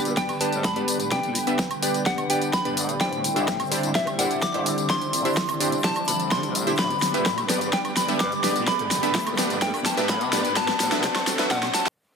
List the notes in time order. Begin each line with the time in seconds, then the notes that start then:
Already playing: D3 G3 B3 D4 G4 B4 D5 B5, riser
0.05 closed hi-hat, tambourine
0.17 B3 D4 G4 B4 D5 G5, kick, snare, closed hi-hat, tambourine
0.29 closed hi-hat, tambourine, high woodblock
0.41 B3 D4 G4 B4 D5 A5, open hi-hat, tambourine
0.53 closed hi-hat, tambourine
0.64 B5, kick, snare, closed hi-hat, tambourine
0.76 B3 D4 G4 B4 D5, closed hi-hat, tambourine
0.88 open hi-hat, tambourine
1.00 closed hi-hat, tambourine
1.11 B3 D4 G4 B4 D5 G5, kick, snare, closed hi-hat, tambourine
1.23 closed hi-hat, tambourine
1.35 open hi-hat, tambourine
1.47 B3 D4 G4 B4 E5, closed hi-hat, tambourine
1.59 kick, snare, closed hi-hat, tambourine
1.71 closed hi-hat, tambourine, high woodblock
1.83 B3 D4 G4 B4 D5, open hi-hat, tambourine
1.94 closed hi-hat, tambourine
2.06 B3 D4 G4 B4 D5 F#5, kick, snare, closed hi-hat, tambourine
2.18 closed hi-hat, tambourine, high woodblock
2.30 B3 D4 G4 B4 D5 G5, open hi-hat, tambourine
2.42 closed hi-hat, tambourine
2.53 B5, kick, snare, closed hi-hat, tambourine
2.65 B3 D4 G4 B4 D5, closed hi-hat, tambourine
2.77 open hi-hat, tambourine
2.89 closed hi-hat, tambourine
3.00 C4 D4 E4 G4 C5 D5 G5, kick, snare, closed hi-hat, tambourine
3.13 closed hi-hat, tambourine
3.24 open hi-hat, tambourine
3.36 D4 E4 G4 C5 E5, closed hi-hat, tambourine
3.48 kick, snare, closed hi-hat, tambourine
3.60 closed hi-hat, tambourine, high woodblock
3.71 D4 E4 G4 C5 D5, open hi-hat, tambourine
3.83 closed hi-hat, tambourine
3.95 D4 E4 G4 C5 D5 E5, kick, snare, closed hi-hat, tambourine
4.07 closed hi-hat, tambourine, high woodblock
4.19 D4 E4 G4 C5 D5 F#5, open hi-hat, tambourine
4.31 closed hi-hat, tambourine
4.42 D6, kick, snare, closed hi-hat, tambourine
4.54 D4 E4 G4 C5 D5, closed hi-hat, tambourine
4.66 open hi-hat, tambourine
4.78 closed hi-hat, tambourine
4.89 D4 E4 G4 C5 D5 C6, kick, snare, closed hi-hat, tambourine
5.02 closed hi-hat, tambourine
5.13 open hi-hat, tambourine
5.25 D4 E4 G4 C5 E5, closed hi-hat, tambourine
5.37 kick, snare, closed hi-hat, tambourine
5.49 closed hi-hat, tambourine, high woodblock
5.60 D4 E4 G4 C5 D5, open hi-hat, tambourine
5.72 closed hi-hat, tambourine
5.84 D4 E4 G4 C5 D5 A5, kick, snare, closed hi-hat, tambourine
5.96 closed hi-hat, tambourine, high woodblock
6.08 B5, open hi-hat, tambourine
6.20 closed hi-hat, tambourine
6.31 D4 E4 G4 C5 D5 C6, kick, snare, closed hi-hat, tambourine
6.43 closed hi-hat, tambourine
6.55 open hi-hat, tambourine
6.67 D4 E4 G4 C5 E5, closed hi-hat, tambourine
6.79 B3 D4 G4 B4 D5 B5, kick, snare, closed hi-hat, tambourine
6.91 closed hi-hat, tambourine
7.02 snare, open hi-hat, tambourine
7.14 B3 D4 G4 B4 E5, closed hi-hat, tambourine
7.26 kick, snare, closed hi-hat, tambourine
7.38 closed hi-hat, tambourine, high woodblock
7.49 B3 D4 G4 B4 D5, snare, open hi-hat, tambourine
7.61 closed hi-hat, tambourine
7.73 B3 D4 G4 B4 D5 G5, kick, snare, closed hi-hat, tambourine
7.85 closed hi-hat, tambourine, high woodblock
7.97 B5, snare, open hi-hat, tambourine
8.08 B3 D4 G4 B4 E5, closed hi-hat, tambourine
8.20 D6, kick, snare, closed hi-hat, tambourine
8.32 closed hi-hat, tambourine
8.44 B3 D4 G4 B4 D5, snare, open hi-hat, tambourine
8.56 closed hi-hat, tambourine
8.68 B3 D4 G4 B4 D5 B5, kick, snare, closed hi-hat, tambourine
8.79 closed hi-hat, tambourine
8.91 snare, open hi-hat, tambourine
9.03 B3 D4 G4 B4 E5, closed hi-hat, tambourine
9.15 kick, snare, closed hi-hat, tambourine
9.27 closed hi-hat, tambourine, high woodblock
9.38 B3 D4 G4 B4 D5, snare, open hi-hat, tambourine
9.50 closed hi-hat, tambourine
9.62 B3 D4 G4 B4 D5 G5, kick, snare, closed hi-hat, tambourine
9.74 closed hi-hat, tambourine, high woodblock
9.86 A5, snare, open hi-hat, tambourine
9.97 B3 D4 G4 B4 E5, closed hi-hat, tambourine
10.09 B5, kick, snare, closed hi-hat, tambourine
10.21 closed hi-hat, tambourine
10.33 B3 D4 G4 B4 D5, snare, open hi-hat, tambourine
10.45 closed hi-hat, tambourine
10.56 D3 F#3 A3 B3 D4 F#4 A4 B4 D5 A5, kick, snare, closed hi-hat, tambourine
10.68 snare, closed hi-hat, tambourine
10.80 snare, open hi-hat, tambourine
10.92 B3 D4 F#4 B4 E5, snare, closed hi-hat, tambourine
11.04 B3 D4 F#4 B4 D5, kick, snare, closed hi-hat, tambourine
11.16 snare, closed hi-hat, tambourine, high woodblock
11.27 snare, open hi-hat, tambourine
11.39 B3 D4 F#4 B4 E5, snare, closed hi-hat, tambourine
11.51 F#5, kick, snare, closed hi-hat, tambourine
11.63 snare, closed hi-hat, tambourine, high woodblock
11.74 A5, snare, open hi-hat, tambourine